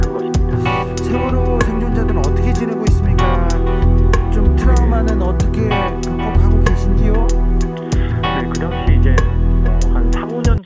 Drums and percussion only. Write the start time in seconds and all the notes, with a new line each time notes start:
0.03 closed hi-hat
0.34 kick, closed hi-hat
0.53 mid tom
0.66 mid tom
0.97 closed hi-hat
1.61 kick, cross-stick, closed hi-hat
1.92 mid tom
2.24 closed hi-hat
2.55 closed hi-hat
2.87 kick, closed hi-hat
3.06 mid tom
3.19 closed hi-hat, mid tom
3.50 closed hi-hat
4.13 kick, cross-stick, closed hi-hat
4.76 closed hi-hat
5.08 closed hi-hat
5.40 kick, closed hi-hat
5.59 mid tom
5.71 mid tom
6.03 closed hi-hat
6.66 kick, cross-stick, closed hi-hat
6.97 mid tom
7.29 closed hi-hat
7.61 closed hi-hat
7.92 kick, closed hi-hat
8.11 mid tom
8.55 closed hi-hat
9.18 kick, cross-stick, closed hi-hat
9.82 closed hi-hat
10.13 closed hi-hat
10.45 kick, closed hi-hat